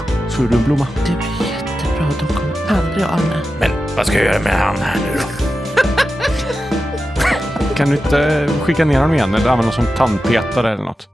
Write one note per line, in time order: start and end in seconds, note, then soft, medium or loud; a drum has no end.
0.08 0.52 A1 medium
0.08 0.74 A2 medium
0.08 0.95 A3 medium
0.08 0.15 B3 soft
0.08 0.37 C4 medium
0.08 0.37 G4 medium
0.08 0.95 G4 soft
0.08 0.52 A4 medium
0.08 0.37 A4 medium
0.08 0.37 B4 medium
0.08 0.96 B4 medium
0.08 kick loud
0.08 closed hi-hat medium
0.15 0.99 C4 medium
0.34 snare soft
0.34 closed hi-hat medium
0.51 0.74 G1 medium
0.51 0.81 C4 medium
0.51 0.81 G4 medium
0.51 0.81 A4 medium
0.51 0.81 D5 medium
0.51 kick medium
0.51 snare loud
0.51 closed hi-hat medium
0.77 0.94 B1 medium
0.77 closed hi-hat medium
0.88 snare soft
0.96 1.34 A1 medium
0.96 1.62 A2 medium
0.96 1.83 A3 medium
0.96 1.25 C#4 medium
0.96 1.83 C#4 medium
0.96 1.83 G4 medium
0.96 1.25 G4 medium
0.96 1.03 A4 medium
0.96 1.25 A4 medium
0.96 1.25 A#4 medium
0.96 kick loud
0.96 closed hi-hat medium
1.01 1.86 A#4 medium
1.20 1.40 A#4 medium
1.20 1.39 C#5 medium
1.20 closed hi-hat medium
1.40 1.62 C2 medium
1.40 1.69 C#4 medium
1.40 1.70 G4 medium
1.40 1.65 A4 medium
1.40 1.69 A4 medium
1.40 1.70 C#5 medium
1.40 snare loud
1.40 closed hi-hat medium
1.66 1.82 C#2 medium
1.66 2.08 E4 medium
1.66 2.08 G4 medium
1.66 1.86 A#4 medium
1.66 closed hi-hat medium
1.84 2.23 D2 loud
1.84 2.50 D3 medium
1.84 3.59 A3 medium
1.84 2.13 D4 medium
1.84 3.59 D4 medium
1.84 1.92 E4 soft
1.84 2.14 F4 medium
1.84 2.14 A4 medium
1.84 2.55 C5 loud
1.84 2.14 C5 medium
1.84 3.59 C5 medium
1.84 kick loud
1.84 closed hi-hat medium
1.92 3.62 F4 medium
2.11 snare soft
2.11 closed hi-hat medium
2.29 2.67 F2 medium
2.29 2.58 D4 medium
2.29 2.58 F4 medium
2.29 2.58 A4 medium
2.29 2.58 C5 medium
2.29 kick medium
2.29 snare loud
2.29 closed hi-hat medium
2.53 2.73 D5 medium
2.53 closed hi-hat medium
2.64 snare soft
2.72 3.11 E2 medium
2.72 3.02 D4 medium
2.72 3.03 F4 medium
2.72 3.03 A4 medium
2.72 3.03 B4 medium
2.72 3.17 E5 medium
2.72 kick medium
2.72 closed hi-hat medium
2.99 closed hi-hat medium
3.16 3.56 D2 medium
3.16 3.46 D4 medium
3.16 3.46 F4 medium
3.16 3.47 A4 medium
3.16 3.47 C5 medium
3.16 3.43 D5 medium
3.16 snare loud
3.16 closed hi-hat medium
3.42 3.61 B4 medium
3.42 closed hi-hat medium
3.61 4.00 G1 medium
3.61 4.28 G2 medium
3.61 5.36 G3 medium
3.61 3.91 D4 medium
3.61 5.36 D4 medium
3.61 3.91 F4 medium
3.61 5.36 F4 medium
3.61 3.91 G4 medium
3.61 4.03 A4 medium
3.61 5.36 C5 medium
3.61 3.91 C5 medium
3.61 kick loud
3.61 closed hi-hat medium
3.88 closed hi-hat medium
4.07 4.44 A1 medium
4.07 4.35 D4 medium
4.07 4.36 F4 medium
4.07 4.36 G4 medium
4.07 4.36 C5 medium
4.07 kick loud
4.07 snare loud
4.07 closed hi-hat medium
4.33 closed hi-hat medium
4.42 snare soft
4.51 4.89 G1 medium
4.51 4.79 D4 medium
4.51 4.80 F4 medium
4.51 4.80 G4 medium
4.51 4.80 C5 medium
4.51 kick medium
4.51 closed hi-hat medium
4.76 closed hi-hat medium
4.95 5.17 A#1 medium
4.95 5.23 D4 medium
4.95 5.24 F4 medium
4.95 5.24 G4 medium
4.95 5.24 C5 loud
4.95 snare loud
4.95 closed hi-hat medium
5.21 5.37 B1 medium
5.21 5.43 C5 medium
5.21 closed hi-hat medium
5.39 5.77 C2 medium
5.39 6.05 C3 medium
5.39 7.13 A3 medium
5.39 7.13 D4 soft
5.39 5.68 D4 medium
5.39 5.68 E4 medium
5.39 7.13 E4 medium
5.39 5.69 A4 medium
5.39 7.13 C5 medium
5.39 5.69 C5 medium
5.39 5.65 D5 medium
5.39 kick medium
5.39 closed hi-hat medium
5.65 6.33 D5 medium
5.65 snare soft
5.65 closed hi-hat medium
5.83 6.21 B1 medium
5.83 6.12 D4 medium
5.83 6.12 E4 medium
5.83 6.12 A4 medium
5.83 6.12 D5 medium
5.83 kick medium
5.83 snare loud
5.83 closed hi-hat medium
6.09 closed hi-hat medium
6.27 6.73 C2 medium
6.27 6.56 D4 medium
6.27 6.56 E4 medium
6.27 6.56 A4 medium
6.27 6.56 C5 medium
6.27 kick medium
6.27 closed hi-hat medium
6.31 6.57 E5 medium
6.53 6.99 G5 loud
6.53 closed hi-hat medium
6.71 7.16 D2 medium
6.71 7.00 D4 medium
6.71 7.00 E4 medium
6.71 7.01 A4 medium
6.71 7.01 D5 medium
6.71 snare loud
6.71 closed hi-hat medium
6.98 7.20 F5 medium
6.98 closed hi-hat medium
7.16 7.54 C2 medium
7.16 7.82 C3 medium
7.16 8.90 G3 medium
7.16 7.44 C4 medium
7.16 8.90 C4 medium
7.16 7.45 D4 medium
7.16 8.90 D4 medium
7.16 7.45 G4 medium
7.16 7.45 B4 medium
7.16 8.90 B4 medium
7.16 8.06 E5 medium
7.16 kick loud
7.16 closed hi-hat medium
7.41 snare soft
7.41 closed hi-hat medium
7.59 7.98 B1 medium
7.59 7.88 C4 medium
7.59 7.89 D4 medium
7.59 7.89 G4 medium
7.59 7.89 A4 medium
7.59 kick medium
7.59 snare loud
7.59 closed hi-hat medium
7.86 closed hi-hat medium
7.95 snare soft
8.04 8.42 D2 medium
8.04 8.33 C4 medium
8.04 8.33 D4 medium
8.04 8.33 G4 medium
8.04 8.33 B4 loud
8.04 kick medium
8.04 closed hi-hat medium
8.30 closed hi-hat medium
8.48 8.70 D#1 medium
8.48 8.77 C4 medium
8.48 8.77 D4 medium
8.48 8.77 G4 medium
8.48 8.77 B4 medium
8.48 snare loud
8.48 closed hi-hat medium
8.73 8.90 E1 medium
8.73 8.79 B4 medium
8.73 closed hi-hat medium
8.86 8.94 B4 medium
8.93 9.31 F1 loud
8.93 10.67 G3 medium
8.93 9.21 E4 medium
8.93 10.67 E4 medium
8.93 9.21 F4 medium
8.93 10.67 F4 medium
8.93 9.22 G4 medium
8.93 9.00 G4 soft
8.93 9.22 A4 medium
8.93 9.61 C5 loud
8.93 kick loud
8.93 closed hi-hat medium
9.00 10.67 A4 medium
9.18 snare soft
9.18 closed hi-hat medium
9.36 9.75 G1 medium
9.36 9.65 E4 medium
9.36 9.66 F4 medium
9.36 9.66 G4 medium
9.36 9.66 C5 medium
9.36 kick medium
9.36 snare loud
9.36 closed hi-hat medium
9.60 9.80 D5 medium
9.60 closed hi-hat medium
9.78 10.19 F1 medium
9.78 10.09 E4 medium
9.78 10.09 F4 medium
9.78 10.10 G4 medium
9.78 10.10 C5 medium
9.78 10.14 E5 medium
9.78 kick loud
9.78 closed hi-hat medium
10.06 closed hi-hat medium
10.12 10.25 C5 medium
10.23 10.47 E1 medium
10.23 10.53 E4 medium
10.23 10.53 F4 medium
10.23 10.54 G4 medium
10.23 10.54 B4 medium
10.23 10.58 D5 loud
10.23 snare loud
10.23 closed hi-hat medium
10.51 10.67 C2 medium
10.51 closed hi-hat medium
10.57 10.66 C5 medium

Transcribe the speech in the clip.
så är du en blomma. Det blir jättebra. De kommer aldrig ana. Men vad ska jag göra med han här nu då? Kan du inte skicka ner honom igen eller använda honom som tandpetare eller något?